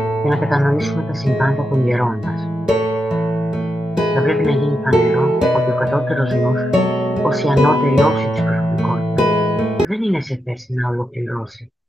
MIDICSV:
0, 0, Header, 1, 2, 480
1, 0, Start_track
1, 0, Key_signature, 3, "major"
1, 0, Tempo, 955414
1, 1354, Time_signature, 6, 3, 24, 8
1, 1356, Tempo, 840336
1, 1836, Tempo, 903614
1, 2316, Tempo, 980392
1, 2796, Tempo, 895522
1, 3276, Tempo, 858369
1, 3756, Tempo, 806452
1, 5346, End_track
2, 0, Start_track
2, 0, Title_t, "Nylon-string guitar"
2, 0, Program_c, 0, 24
2, 0, Note_on_c, 0, 45, 52
2, 0, Note_on_c, 0, 69, 63
2, 160, Note_on_c, 0, 52, 42
2, 403, Note_on_c, 0, 57, 42
2, 634, Note_on_c, 0, 56, 40
2, 868, Note_off_c, 0, 57, 0
2, 874, Note_on_c, 0, 57, 38
2, 881, Note_off_c, 0, 52, 0
2, 1101, Note_off_c, 0, 69, 0
2, 1120, Note_on_c, 0, 52, 38
2, 1333, Note_off_c, 0, 45, 0
2, 1345, Note_off_c, 0, 52, 0
2, 1347, Note_on_c, 0, 45, 60
2, 1349, Note_on_c, 0, 73, 87
2, 1350, Note_on_c, 0, 69, 65
2, 1351, Note_off_c, 0, 56, 0
2, 1351, Note_off_c, 0, 57, 0
2, 1589, Note_on_c, 0, 52, 43
2, 1830, Note_on_c, 0, 57, 45
2, 2041, Note_off_c, 0, 73, 0
2, 2042, Note_off_c, 0, 69, 0
2, 2064, Note_on_c, 0, 56, 44
2, 2066, Note_on_c, 0, 71, 81
2, 2069, Note_on_c, 0, 68, 65
2, 2311, Note_off_c, 0, 57, 0
2, 2312, Note_off_c, 0, 52, 0
2, 2317, Note_on_c, 0, 57, 46
2, 2538, Note_off_c, 0, 71, 0
2, 2540, Note_off_c, 0, 68, 0
2, 2553, Note_off_c, 0, 45, 0
2, 2553, Note_on_c, 0, 69, 76
2, 2555, Note_on_c, 0, 52, 50
2, 2558, Note_on_c, 0, 66, 57
2, 2778, Note_off_c, 0, 66, 0
2, 2782, Note_off_c, 0, 69, 0
2, 2791, Note_on_c, 0, 47, 64
2, 2791, Note_on_c, 0, 74, 83
2, 2793, Note_off_c, 0, 52, 0
2, 2794, Note_off_c, 0, 56, 0
2, 2796, Note_off_c, 0, 57, 0
2, 2799, Note_on_c, 0, 71, 66
2, 3034, Note_on_c, 0, 59, 48
2, 3270, Note_on_c, 0, 56, 53
2, 3493, Note_off_c, 0, 74, 0
2, 3498, Note_off_c, 0, 71, 0
2, 3506, Note_on_c, 0, 54, 49
2, 3508, Note_on_c, 0, 73, 87
2, 3512, Note_on_c, 0, 69, 74
2, 3741, Note_off_c, 0, 56, 0
2, 3746, Note_off_c, 0, 59, 0
2, 3748, Note_on_c, 0, 56, 46
2, 3970, Note_off_c, 0, 69, 0
2, 3970, Note_off_c, 0, 73, 0
2, 3988, Note_on_c, 0, 59, 53
2, 3990, Note_on_c, 0, 71, 79
2, 4000, Note_on_c, 0, 68, 54
2, 4211, Note_off_c, 0, 47, 0
2, 4221, Note_off_c, 0, 68, 0
2, 4223, Note_off_c, 0, 71, 0
2, 4229, Note_off_c, 0, 54, 0
2, 4231, Note_on_c, 0, 45, 64
2, 4231, Note_on_c, 0, 73, 84
2, 4232, Note_off_c, 0, 59, 0
2, 4234, Note_off_c, 0, 56, 0
2, 4235, Note_on_c, 0, 69, 73
2, 4469, Note_on_c, 0, 52, 53
2, 4711, Note_on_c, 0, 57, 54
2, 4928, Note_off_c, 0, 73, 0
2, 4930, Note_off_c, 0, 69, 0
2, 4948, Note_on_c, 0, 56, 50
2, 4950, Note_on_c, 0, 71, 93
2, 4953, Note_on_c, 0, 68, 65
2, 5182, Note_off_c, 0, 57, 0
2, 5189, Note_on_c, 0, 57, 52
2, 5191, Note_off_c, 0, 52, 0
2, 5288, Note_off_c, 0, 68, 0
2, 5295, Note_off_c, 0, 71, 0
2, 5314, Note_on_c, 0, 68, 85
2, 5325, Note_on_c, 0, 64, 60
2, 5346, Note_off_c, 0, 45, 0
2, 5346, Note_off_c, 0, 56, 0
2, 5346, Note_off_c, 0, 57, 0
2, 5346, Note_off_c, 0, 64, 0
2, 5346, Note_off_c, 0, 68, 0
2, 5346, End_track
0, 0, End_of_file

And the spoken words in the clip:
και να κατανοήσουμε τα συμβάντα των γερών μας. Θα πρέπει να γίνει φανερό ότι ο κατώτερος νους, ως η ανώτερη όψη της προσωπικότητας, δεν είναι σε θέση να ολοκληρώσει